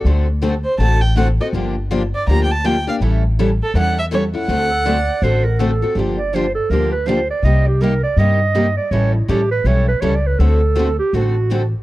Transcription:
X:1
M:4/4
L:1/16
Q:"Swing" 1/4=162
K:Gm
V:1 name="Violin"
z6 c2 a2 g2 ^f2 e2 | z6 d2 b3/2 g/2 a2 g2 f2 | z6 A2 ^f2 =e2 ^c2 f2- | ^f12 z4 |
z16 | z16 | z16 | z16 |]
V:2 name="Clarinet"
z16 | z16 | z16 | z2 A2 d4 c2 B2 A4 |
z2 d2 c2 A2 B2 =B2 c2 d2 | e2 G2 B2 d2 e6 d2 | ^c2 =E2 G2 =B2 c2 B2 (3c2 d2 B2 | A6 G2 ^F6 z2 |]
V:3 name="Steel-string acoustic guitar"
[D,A,C^FA]2 z2 [D,A,CFA] z3 [D,A,CFA]2 z2 [D,A,CFA] z [CFA]2 | [D,F,B,DG]2 z2 [D,F,B,DG] z3 [D,F,B,DG]2 z2 [D,F,B,DG] z [B,DG]2 | [=E,G,^C=EA]2 z2 [E,G,CEA] z3 [E,G,CEA]2 z2 [E,G,CEA] z [CEA]2 | [D,A,C^FA]2 z2 [D,A,CFA] z3 [D,A,CFA]2 z2 [D,A,CFA] z [CFA]2 |
[D,F,B,DG]2 z2 [D,F,B,DG] z3 [D,F,B,DG]2 z2 [D,F,B,DG] z3 | [C,G,B,EG]2 z2 [C,G,B,EG] z3 [C,G,B,EG]2 z2 [C,G,B,EG] z3 | [=E,G,^C=EA]2 z2 [E,G,CEA] z3 [E,G,CEA]2 z2 [E,G,CEA] z3 | [D,A,C^FA]2 z2 [D,A,CFA] z3 [D,A,CFA]2 z2 [D,A,CFA] z3 |]
V:4 name="Steel-string acoustic guitar"
[D,A,C^FA]2 z2 [D,A,CFA] z3 [D,A,CFA]2 z2 [D,A,CFA] z3 | [D,F,B,DG]2 z2 [D,F,B,DG] z3 [D,F,B,DG]2 z2 [D,F,B,DG] z3 | [=E,G,^C=EA]2 z2 [E,G,CEA] z3 [E,G,CEA]2 z2 [E,G,CEA] z3 | [D,A,C^FA]2 z2 [D,A,CFA] z3 [D,A,CFA]2 z2 [D,A,CFA] z3 |
[D,F,B,DG]2 z2 [D,F,B,DG] z3 [D,F,B,DG]2 z2 [D,F,B,DG] z3 | [C,G,B,EG]2 z2 [C,G,B,EG] z3 [C,G,B,EG]2 z2 [C,G,B,EG] z3 | [=E,G,^C=EA]2 z2 [E,G,CEA] z3 [E,G,CEA]2 z2 [E,G,CEA] z3 | [D,A,C^FA]2 z2 [D,A,CFA] z3 [D,A,CFA]2 z2 [D,A,CFA] z3 |]
V:5 name="Upright bass" clef=bass
D,,8 A,,,8 | G,,,8 D,,8 | A,,,8 =E,,8 | D,,8 A,,,8 |
G,,,8 D,,8 | C,,8 G,,8 | A,,,4 A,,,4 =B,,,4 ^C,,4 | D,,8 A,,,8 |]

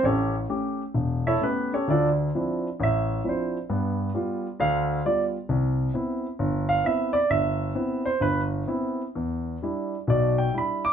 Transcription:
X:1
M:4/4
L:1/8
Q:"Swing" 1/4=132
K:C
V:1 name="Grand piano"
[^CGA^c] z4 [EAce] [B,B] [CGAc] | [DFAd] z3 e2 c z | z4 f2 d z | z4 z f e d |
e3 c B z3 | z4 d g b d' |]
V:2 name="Grand piano"
A,,,2 [A,^CG] z E,,,2 [A,CG] z | [D,,D,]2 [F,CDE] z A,,,2 [F,CDE] z | [G,,B,]2 [G,B,F] z [D,,D,]2 [G,B,F] z | C,,2 [B,CE] z G,,,2 [B,CE] z |
G,,,2 [B,CE] z G,,,2 [B,CE] z | E,,2 [G,DE] z [B,,,B,,]2 [G,DE] z |]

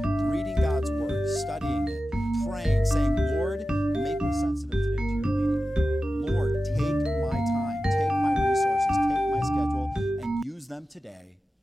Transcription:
X:1
M:5/4
L:1/8
Q:1/4=115
K:Gdor
V:1 name="Flute"
e3 d2 f f z2 d | e3 d2 f f z2 B | c3 B2 d d e f2 | g8 z2 |]
V:2 name="Vibraphone"
D2 G D G2 D B B,2 | B D G2 D G D2 G B, | D2 G D G2 D B B,2 | B D G2 D G D2 G B, |]
V:3 name="Upright bass" clef=bass
G,,,2 D,,2 G,,,2 D,,2 G,,,2 | G,,,2 D,,2 G,,,2 D,,2 G,,,2 | G,,,2 D,,2 G,,,2 D,,2 G,,,2 | G,,,2 D,,2 G,,,2 D,,2 G,,,2 |]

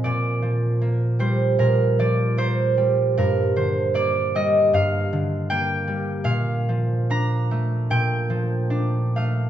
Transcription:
X:1
M:4/4
L:1/8
Q:1/4=77
K:Bb
V:1 name="Harp"
[Bdf]3 c B d c2 | B c d e f2 g2 | f2 b2 g3 f |]
V:2 name="Harp" clef=bass
[B,,F,] F, B, G, B,, F, B, G, | G,, D, B, G, G,, D, B, G, | B,, F, D A, B,, F, D A, |]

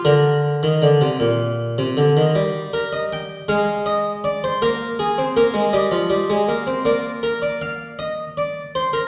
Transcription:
X:1
M:6/8
L:1/16
Q:3/8=53
K:Eb
V:1 name="Harpsichord"
B8- B2 z2 | z2 B e g2 f2 e2 d c | B2 A2 B2 e6 | d2 B d f2 e2 d2 c B |]
V:2 name="Harpsichord" clef=bass
D,3 E, D, C, B,,3 C, D, E, | G,6 A,6 | B,3 C B, A, G, F, G, A, B, C | B,12 |]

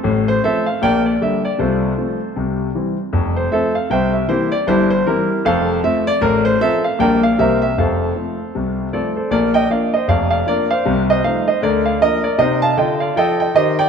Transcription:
X:1
M:4/4
L:1/8
Q:"Swing" 1/4=155
K:F
V:1 name="Grand piano"
z c [Ace] f [Bdg] d e d | [FAc]6 z2 | z c [Ace] f [ceg] e [EGc] d | [EGc] c [EGB]2 [Acf]2 e d |
B c [Ace] f [Bdg] f [Bce] e | [Acf]6 [Ad] [Ac] | [K:Bb] [Bd] [eg] [df] [ce] [df] [df] [Bd] [cf]- | [cf] [ce] [cf] [ce] [Bd] [df] [Be] [Bd] |
[ce] [fa] [eg] [df] [eg] [eg] [ce] [dg] |]
V:2 name="Grand piano" clef=bass
[A,,,A,,]2 [F,A,C]2 [B,,,B,,]2 [D,G,D]2 | [C,,C,]2 [F,A,C]2 [C,,C,]2 [E,G,C]2 | [F,,,F,,]2 [F,A,C]2 [C,,C,]2 [E,B,C]2 | [G,,,G,,]2 [E,G,C]2 [F,,,F,,]2 [F,A,C]2 |
[A,,,A,,]2 [F,CF]2 [B,,,B,,G,B,D]2 [C,,C,G,B,C]2 | [F,,,F,,]2 [F,A,C]2 [C,,C,]2 [F,A,C]2 | [K:Bb] [B,,,B,,]2 [F,B,D]2 [F,,,F,,]2 [F,B,D]2 | [C,,C,]2 [F,A,E]2 [D,,D,]2 [F,B,D]2 |
[C,E]2 [D,F]2 [F,A]2 [E,G]2 |]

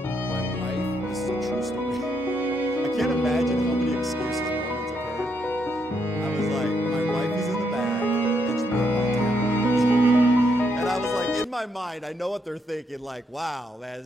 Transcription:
X:1
M:3/4
L:1/16
Q:1/4=63
K:B
V:1 name="Violin"
d2 c2 B4 B4- | B8 A4 | G2 B6 c4 | B2 A6 G2 d2 |]
V:2 name="Grand piano"
B,,, F,, F, D B F d b d F B D | D,, D, F, D B F d b d F B D | G,, D, G, D B G d b d G B D | B,,, B,, G, D B G d b d G B D |]
V:3 name="Cello"
F,4 G,2 A, B, C4 | B,4 D6 z2 | D,4 E,2 F, G, A,4 | G,4 B,6 z2 |]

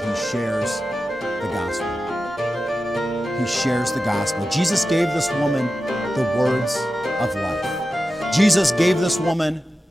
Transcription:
X:1
M:4/4
L:1/16
Q:"Swing" 1/4=206
K:Cm
V:1 name="Accordion"
d2 c2 d2 d2 c2 c2 d2 c2 | c2 B2 B2 c2 A2 A2 F4 | d2 c2 d2 d2 B2 B2 c4 | c12 z2 c2 |
[K:Dphr] d4 f4 d2 d2 c3 d | c2 B2 d4 c2 d2 B2 B2 | c4 e4 g2 g2 f2 e2 | f2 d2 d6 z4 c2 |]
V:2 name="Bouzouki"
[G,,D,B,D]2 [D,B,D]2 [G,,D,B,D]4 [G,,D,B,D]4 [G,,D,B,D]2 [D,B,D]2 | [A,,F,CF]4 [A,,F,CF]4 [A,,F,CF]4 [A,,F,CF]2 [F,CF]2 | [B,,D,B,F]2 [D,B,F]2 [B,,D,B,F]4 [B,,D,B,F]4 [B,,D,B,F]2 [D,B,F]2 | [G,,E,CE]4 [G,,E,CE]4 [G,,E,CE]4 [G,,E,CE]2 [E,CE]2 |
[K:Dphr] [A,,F,A,D]2 [F,A,D]6 [A,,F,A,D]2 [F,A,D]2 [A,,F,A,D]4 | [B,,G,A,D]2 [G,A,D]6 [B,,G,A,D]2 [G,A,D]2 [B,,G,A,D]4 | [G,,E,CE]2 [E,CE]4 [E,CE]2 [G,,E,CE]2 [E,CE]2 [G,,E,CE]4 | [A,,D,A,F]2 [D,A,F]6 [A,,D,A,F]2 [D,A,F]2 [A,,D,A,F]2 [D,A,F]2 |]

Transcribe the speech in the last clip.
he shares the gospel. He shares the gospel. Jesus gave this woman the words of life. Jesus gave this woman